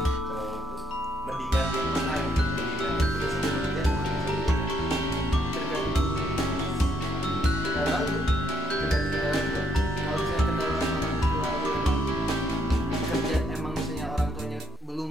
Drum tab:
CC |x-------------|x-------------|--------------|--------------|
RD |--------------|--x-x-x-x-x-x-|x-x-x-x-x-x-x-|x-x-x-x-x-x-x-|
HH |--------------|--------------|--------------|--------------|
SD |--------------|--o-o---o-----|----o---o-----|----o-o-----o-|
BD |o-------------|o-------o-----|o-------o-----|o-------o-----|

CC |--------------|x-------------|--------------|--------------|
RD |x-x-x-x-x-x-x-|--x-x-x-x-x-x-|x-x-x-x-x-x-x-|x-x-x-x-x-x-x-|
HH |--------------|--------------|--------------|--------------|
SD |----o-o-o-o---|----o---------|----o---------|----o---o-----|
BD |o-------o-----|o-------o-----|o-------o-----|o-------o-----|

CC |--------------|--------------|
RD |x-x-x-x-------|--------------|
HH |--------------|x-x-x-x-x-x-x-|
SD |----o-o-o-oooo|----o---------|
BD |o-------o-----|o-------o-----|